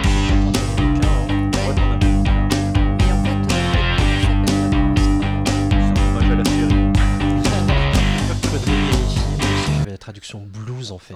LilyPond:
<<
  \new Staff \with { instrumentName = "Overdriven electric guitar" } { \clef bass \time 4/4 \key f \mixolydian \tempo 4 = 122 <g d' g'>8 <g d'>8 <g d'>8 <g d'>8 <g d'>8 <g d'>8 <g d'>8 <g d'>8 | <g d'>8 <g d'>8 <g d'>8 <g d'>8 <g d'>8 <g d'>8 <f c' f'>8 <f c' f'>8 | <g d' g'>8 <g d'>8 <g d'>8 <g d'>8 <g d'>8 <g d'>8 <g d'>8 <g d'>8 | <g d'>8 <g d'>8 <g d'>8 <g d'>8 <g d'>8 <g d'>8 <g d'>8 <cis gis cis'>8 |
<g, d g>8 <g, d>8 <g, d>8 <g, d g>8 <g, d>8 <g, d>8 <g, d g>8 <g, d>8 | }
  \new Staff \with { instrumentName = "Picked electric bass" } { \clef bass \time 4/4 \key f \mixolydian g,,8 g,,8 g,,8 c,8 g,,8 g,,8 g,,8 g,,8 | g,,8 g,,8 g,,8 g,,8 g,,8 g,,8 f,,8 f,,8 | g,,8 g,,8 g,,8 c,8 g,,8 g,,8 g,,8 g,,8 | g,,8 g,,8 g,,8 g,,8 g,,8 g,,8 g,,8 cis,8 |
g,,8 g,,8 g,,8 g,8 g,,8 g,,8 g,,8 d,8 | }
  \new DrumStaff \with { instrumentName = "Drums" } \drummode { \time 4/4 <cymc bd>8 bd8 <hho sn>8 bd8 <hho bd>4 <hho sn>8 bd8 | <hho bd>8 bd8 <hho sn>8 bd8 <hho bd>4 <hho sn>8 bd8 | <hho bd>8 bd8 <hho sn>8 bd8 <hho bd>4 <hho sn>8 bd8 | <hho bd>8 bd8 <hho sn>8 bd8 <hho bd>4 <hho sn>8 bd8 |
<bd cymr sn>8 cymr8 <cymr sn>8 <bd cymr>8 <bd cymr sn>8 <bd cymr>8 <cymr sn>8 cymr8 | }
>>